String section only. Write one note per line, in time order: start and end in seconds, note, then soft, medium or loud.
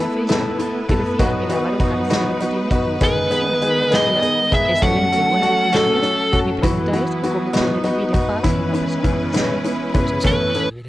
0.00 1.17 A3 medium
0.00 2.97 B3 medium
0.00 1.16 E4 medium
0.00 4.78 B4 medium
1.20 3.00 F#3 medium
1.20 2.99 D#4 medium
3.02 4.81 D#3 medium
3.02 4.81 G#3 medium
3.02 4.81 B3 medium
4.83 8.41 F#3 medium
4.83 6.62 A3 medium
4.83 6.62 C#4 medium
4.83 6.62 A4 medium
6.63 8.42 B3 medium
6.63 7.53 E4 medium
6.63 10.71 B4 medium
7.54 8.43 D#4 medium
8.45 10.24 G#3 medium
8.45 10.23 C#4 medium
8.45 10.71 E4 medium
10.25 10.71 A3 medium
10.25 10.71 C#4 medium